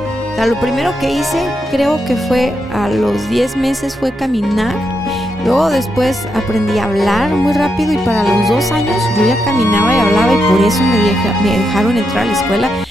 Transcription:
Already playing: cello G#2, violin C5
0.05 viola C4, violin A#5
0.21 viola D#4
0.38 viola C4
0.52 cello C#3, viola F4, violin C#5 G#5
0.69 viola C#4
0.85 viola F4, violin F5
1.01 viola C#4
1.15 cello C#3, viola F4, violin D#5 A#5
1.30 viola C#4, violin G#5
1.46 viola F4
1.62 viola C#4
1.77 cello F#2, viola A#3, violin C#5 F#5
2.37 violin G#5
2.42 cello G#2, viola C4, violin C5
2.47 violin F#5
2.56 violin F5
2.65 violin F#5
2.74 violin A#4 D#5
3.07 cello C#3, viola F4, violin G#4 C#5
4.42 cello F#2, viola C#4, violin A#4 C#5
4.74 viola C#4, violin A#4 G#5
5.06 cello F#2, viola C#4, violin A#4
5.29 violin F#5
5.38 viola C#4, violin A#4
5.50 violin A#5
5.71 cello G#2, viola F4, violin B4 G#5
5.94 violin F#5
6.03 viola F4, violin B4
6.14 violin F5
6.35 cello G#2, viola F4, violin B4 C#5
6.67 viola F4, violin B4
6.98 cello F#2, viola F#4, violin A#4 C#5
7.15 violin F5
7.30 viola F#4, violin A#4 G#5
7.62 cello F#2, viola F#4, violin A#4
7.83 violin F#5
7.94 viola F#4, violin A#4
8.04 violin A#5
8.25 cello A#2, viola F#4, violin A#4 G#5
8.55 viola F#4, violin A#4 F#5
8.87 cello A#2, viola F#4, violin A#4 A#5
9.18 viola F#4, violin A#4
9.48 cello F#2, viola D#4, violin A#4 C#6
10.40 violin C6
10.70 viola C4, violin G#4 A#5
11.33 viola C4, violin G#4 G#5
11.96 cello F2, viola C#4, violin G#4 C#5
12.28 violin G#5
12.41 violin F5
12.61 cello F#2, viola C#4, violin A#4 D#5

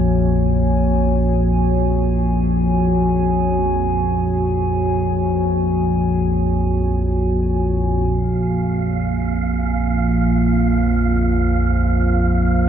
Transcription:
Already playing: synth drone A#1 F2, analog synth pad A#3 F#4 C#5 G#5
8.07 synth drone A#1 F2, analog synth pad A#3, synth texture F5
9.81 analog synth pad F4
11.22 analog synth pad C5

